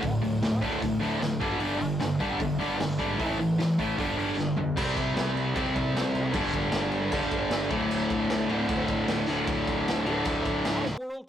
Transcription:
<<
  \new Staff \with { instrumentName = "Distorted electric guitar" } { \clef bass \time 4/4 \key g \lydian \tempo 4 = 153 <d, a,>8 <d, a,>8 <d, a,>8 <d, a, d>8 <d, a,>8 <d, a, d>8 <d, a,>8 <g, d g>8 | <g, d g>8 <g, d>8 <g, d>8 <g, d g>8 <g, d>8 <g, d g>8 <g, d>8 <g, d g>8 | <a, e a>8 <a, e>8 <a, e>8 <a, e a>8 <g, d g>8 <g, d g>8 <g, d>8 <g, d>8 | \key c \lydian <c g c'>2 <c g c'>2 |
<g, d g>2 <g, d g>4. <d, a, d>8~ | <d, a, d>4. <d, a, d>2 <d, a, d>8~ | <d, a, d>4. <d, a, d>2 r8 | }
  \new Staff \with { instrumentName = "Picked electric bass" } { \clef bass \time 4/4 \key g \lydian d,,8 d,,8 d,,4 d,,8 d,,8 d,,8 g,,8 | g,,8 g,,8 g,,8 g,,8 g,,8 g,,8 g,,8 gis,,8 | a,,8 a,,8 a,,4 g,,8 g,,8 g,,8 b,,8 | \key c \lydian c,8 c,8 c,8 c,8 c,8 c,8 c,8 c,8 |
g,,8 g,,8 g,,8 g,,8 g,,8 g,,8 g,,8 d,,8 | d,,8 d,,8 d,,8 d,,8 d,,8 d,,8 d,,8 d,,8 | d,,8 d,,8 d,,8 d,,8 d,,8 d,,8 d,,8 d,,8 | }
  \new DrumStaff \with { instrumentName = "Drums" } \drummode { \time 4/4 <hho bd>8 hho8 <hho sn>8 <hho bd>8 <hho bd>8 hho8 <hho sn>8 <hho bd>8 | hho8 hho8 <hho sn>8 <hho bd>8 <hho bd>8 hho8 <hho sn>8 <hho bd>8 | <hho bd>8 hho8 <hho sn>8 <hho bd>8 <hho bd>8 hho8 sn8 tomfh8 | <cymc bd>8 <cymc bd>8 <cymc sn>8 cymc8 <cymc bd>8 <cymc bd>8 <cymc sn>8 cymc8 |
<cymc bd>8 <cymc bd>8 <cymc sn>8 cymc8 <cymc bd>8 <cymc bd>8 <cymc sn>8 <cymc bd>8 | cymc8 <cymc bd>8 <cymc sn>8 cymc8 <cymc bd>8 <cymc bd>8 <cymc sn>8 cymc8 | <cymc bd>8 <cymc bd>8 <cymc sn>8 cymc8 <cymc bd>8 <cymc bd>8 <cymc sn>8 sn8 | }
>>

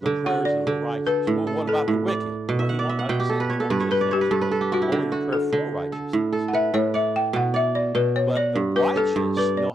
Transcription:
<<
  \new Staff \with { instrumentName = "Balafon" } { \time 12/8 \key d \major \tempo 4. = 99 r8 fis''8 d''4. b'4. a'2~ | a'8 r2. b'8 g'4. fis'8~ | fis'4 a'2~ a'8 r16. fis''32 e''8 cis''8 e''8 g''8 | fis''8 e''8 d''8 b'8 cis''8 d''4 b'8 a'4 b'8 d''8 | }
  \new Staff \with { instrumentName = "Kora" } { \time 12/8 \key d \major << { r1. | r16 e''16 fis''16 d''16 e''16 fis''16 g''16 g'16 a'16 b'16 cis''16 a'16 b'16 cis''16 b'16 d''16 cis''16 b'16 a'16 b'16 a'16 g'16 fis'16 e'16~ | e'16 r1 r4. r16 | r1. | } \\ { b'8 fis'4. r8 a'4 a'8 b'4 d''4~ | d''8 r1 r4. | r8 fis'4. r8 a'4 a'8 b'4 d''4~ | d''8 d''4. r8 fis''4 g'8 a'4 d''4 | } >> }
  \new Staff \with { instrumentName = "Kora" } { \clef bass \time 12/8 \key d \major d4 r8 d4 r8 a,4 r8 a,4 r8 | b,4 r8 b,4 r8 g,4 r8 g,4 r8 | d4 r8 d4 r8 a,4 r8 a,4 r8 | b,4 r8 b,4 r8 g,4 r8 g,4 r8 | }
>>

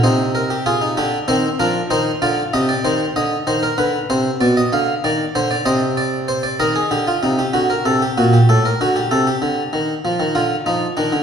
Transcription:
<<
  \new Staff \with { instrumentName = "Harpsichord" } { \time 12/8 \key c \minor \tempo 4. = 64 << { c''8 bes'8 aes'8 g'8 c''8 bes'8 c''8 d''8 ees''16 d''16 c''8 ees''8 c''16 bes'16 | r8 c''8 d''16 ees''16 f''8 d''8 c''16 d''16 ees''8 d''8 c''16 d''16 ees''4. | r1. | } \\ { ees'8. g'16 f'16 ees'16 d'8 c'8 d'8 ees'8 f'8 g'2 | b'2. c''4. bes'16 aes'16 g'16 f'16 ees'16 g'16 | fis'16 bes'16 a'16 g'16 fis'16 g'16 a'16 bes'16 fis'16 g'16 a'16 g'4.~ g'16 f'8 ees'8 d'8 | } >> }
  \new Staff \with { instrumentName = "Harpsichord" } { \clef bass \time 12/8 \key c \minor c4. d8 ees8 f8 ees8 d8 c8 ees8 d8 ees8 | d8 c8 b,8 d8 ees8 d8 c4. ees8 d8 c8 | d8 c8 bes,8 a,8 d8 c8 d8 ees8 f16 ees16 d8 f8 ees16 d16 | }
>>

